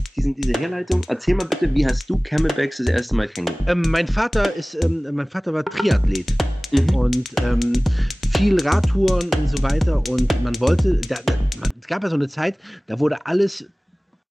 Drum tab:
HH |x--xx--xx--xx--x|x--xx--xx--xx--x|x--xx--x--------|x-xxx-xxx-xxx-xx|
SD |----o-------o---|----o-------o---|----o---------rr|----o-------o---|
BD |----------------|----------------|----------------|o---o---o---o---|

HH |x-xxx-xxx-xxx-xx|x-xxx-xxx-xxx-xx|
SD |----o-------o---|----o-------o---|
BD |o---o---o---o---|o---o---o---o---|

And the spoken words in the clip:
diesen, diese Herleitung. Erzähl mal bitte, wie hast du Camelbacks das erste Mal kennengelernt? Ähm, mein Vater ist, ähm, mein Vater war Triathlet. Mhm. Und ähm, viel Radtouren und so weiter. Und man wollte, da, da, man, es gab ja so eine Zeit, da wurde alles